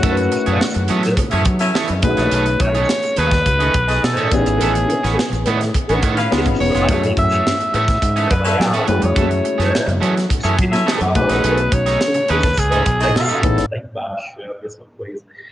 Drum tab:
HH |xxxx-xxxxxxx-xxx|xxxx-xxxxxxx-xxx|xxxx-xxxxxxx-xox|xxxx-xxxxxxx-xxx|
SD |----o--o---oo--o|----o--o---oo---|---oo--o---oo--o|----o--o---oo---|
BD |o-------o-o---o-|--o----oo-o---o-|--------o-o--o--|o-o----oo-o-----|

HH |xxxx-xxxxxxx-xxx|xxxx-xxxxxxx-xxx|
SD |---oo--o---oo--o|---oo--o---oo--o|
BD |o-------o-o---o-|--o----oo-o---o-|